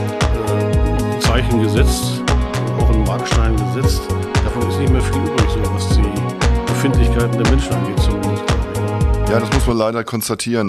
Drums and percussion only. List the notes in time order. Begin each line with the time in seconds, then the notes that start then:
0.09 closed hi-hat, cabasa
0.22 kick, clap, closed hi-hat, cabasa
0.34 closed hi-hat, cabasa
0.47 open hi-hat, cabasa
0.60 closed hi-hat, cabasa
0.73 kick, closed hi-hat, cabasa
0.86 closed hi-hat, cabasa
0.99 open hi-hat, cabasa
1.12 closed hi-hat, cabasa
1.25 kick, clap, closed hi-hat, cabasa
1.38 closed hi-hat
1.51 open hi-hat, cabasa
1.64 cabasa
1.77 kick, closed hi-hat, cabasa
1.90 closed hi-hat, cabasa
2.03 open hi-hat, cabasa
2.16 closed hi-hat, cabasa
2.28 kick, clap, closed hi-hat, cabasa
2.41 closed hi-hat, cabasa
2.54 clap, open hi-hat, cabasa
2.67 closed hi-hat, cabasa
2.80 kick, closed hi-hat, cabasa
2.93 closed hi-hat, cabasa
3.06 open hi-hat, cabasa
3.19 closed hi-hat, cabasa
3.32 kick, clap, closed hi-hat, cabasa
3.45 closed hi-hat
3.58 open hi-hat, cabasa
3.71 cabasa
3.84 kick, closed hi-hat, cabasa
3.97 closed hi-hat, cabasa
4.10 open hi-hat, cabasa
4.23 closed hi-hat, cabasa
4.35 kick, clap, closed hi-hat, cabasa
4.48 closed hi-hat, cabasa
4.61 open hi-hat, cabasa
4.74 closed hi-hat, cabasa
4.87 kick, closed hi-hat, cabasa
5.00 closed hi-hat, cabasa
5.13 open hi-hat, cabasa
5.26 closed hi-hat, cabasa
5.39 kick, clap, closed hi-hat, cabasa
5.52 closed hi-hat
5.65 open hi-hat, cabasa
5.78 cabasa
5.91 kick, closed hi-hat, cabasa
6.04 closed hi-hat, cabasa
6.16 open hi-hat, cabasa
6.29 closed hi-hat, cabasa
6.42 kick, clap, closed hi-hat, cabasa
6.55 closed hi-hat, cabasa
6.68 clap, open hi-hat, cabasa
6.81 closed hi-hat, cabasa
6.94 kick, closed hi-hat, cabasa
7.07 closed hi-hat, cabasa
7.20 open hi-hat, cabasa
7.33 closed hi-hat, cabasa
7.46 kick, clap, closed hi-hat, cabasa
7.59 closed hi-hat
7.72 open hi-hat, cabasa
7.85 cabasa
7.97 kick, closed hi-hat, cabasa
8.10 closed hi-hat, cabasa
8.23 open hi-hat, cabasa
8.36 closed hi-hat, cabasa
8.49 kick, clap, closed hi-hat, cabasa
8.62 closed hi-hat, cabasa
8.75 open hi-hat, cabasa
8.88 closed hi-hat, cabasa
9.01 kick, closed hi-hat, cabasa
9.14 closed hi-hat, cabasa
9.27 open hi-hat, cabasa
9.40 closed hi-hat, cabasa
9.53 kick, clap, closed hi-hat, cabasa
9.66 closed hi-hat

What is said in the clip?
äh, ein Zeichen gesetzt und auch einen Markstein gesetzt. Davon ist nicht mehr viel übrig, so was die Befindlichkeiten der Menschen angeht, zumindest, glaube ich. Ja. Ja, das muss man leider konstatieren.